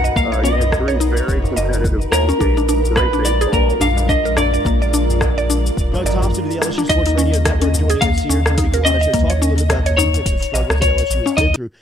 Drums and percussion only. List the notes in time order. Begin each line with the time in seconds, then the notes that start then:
0.05 shaker
0.16 kick, shaker
0.32 darbuka ka, shaker
0.45 shaker
0.60 darbuka dum, shaker
0.72 kick, cross-stick, darbuka tek, shaker
0.89 shaker
1.01 shaker
1.17 shaker
1.28 kick, shaker
1.44 darbuka dum, shaker
1.57 darbuka ka, darbuka tek, shaker
1.73 darbuka dum, shaker
1.84 kick, shaker
2.01 shaker
2.12 cross-stick, darbuka ka, darbuka tek, shaker
2.29 darbuka ka, shaker
2.40 kick, shaker
2.57 darbuka ka, shaker
2.69 shaker
2.85 shaker
2.96 kick, cross-stick, darbuka tek, shaker
3.13 shaker
3.25 darbuka tek, shaker
3.41 shaker
3.53 kick, shaker
3.70 shaker
3.80 darbuka dum, shaker
3.96 darbuka ka, darbuka tek, shaker
4.09 kick, shaker
4.26 shaker
4.37 cross-stick, darbuka dum, shaker
4.54 shaker
4.65 kick, shaker
4.81 darbuka ka, shaker
4.94 shaker
5.10 darbuka dum, shaker
5.21 kick, cross-stick, darbuka tek, shaker
5.38 shaker
5.50 darbuka tek, shaker
5.66 shaker
5.77 kick, shaker
5.94 darbuka dum, shaker
6.06 darbuka ka, darbuka tek, shaker
6.22 darbuka dum, shaker
6.34 shaker
6.51 shaker
6.61 cross-stick, darbuka ka, darbuka tek, shaker
6.78 darbuka ka, shaker
6.90 kick, closed hi-hat, shaker
7.06 closed hi-hat, shaker
7.19 shaker
7.34 closed hi-hat, shaker
7.45 kick, cross-stick, closed hi-hat, darbuka tek, shaker
7.61 closed hi-hat, shaker
7.74 darbuka tek, darbuka dum, shaker
7.90 closed hi-hat, shaker
8.02 kick, closed hi-hat, darbuka ka, shaker
8.18 closed hi-hat, shaker
8.30 darbuka ka, shaker
8.46 cross-stick, darbuka tek, shaker
8.58 kick, closed hi-hat, shaker
8.74 closed hi-hat, shaker
8.86 darbuka ka, shaker
9.03 shaker
9.14 kick, closed hi-hat, shaker
9.30 closed hi-hat, shaker
9.43 shaker
9.58 closed hi-hat, shaker
9.69 kick, cross-stick, closed hi-hat, darbuka tek, darbuka dum, shaker
9.86 closed hi-hat, shaker
9.98 darbuka dum, shaker
10.14 closed hi-hat, darbuka ka, shaker
10.26 kick, closed hi-hat, shaker
10.42 closed hi-hat, shaker
10.53 darbuka ka, darbuka tek, shaker
10.70 cross-stick, shaker
10.82 kick, closed hi-hat, shaker
10.98 closed hi-hat, shaker
11.10 darbuka tek, shaker
11.26 darbuka ka, shaker
11.38 kick, closed hi-hat, shaker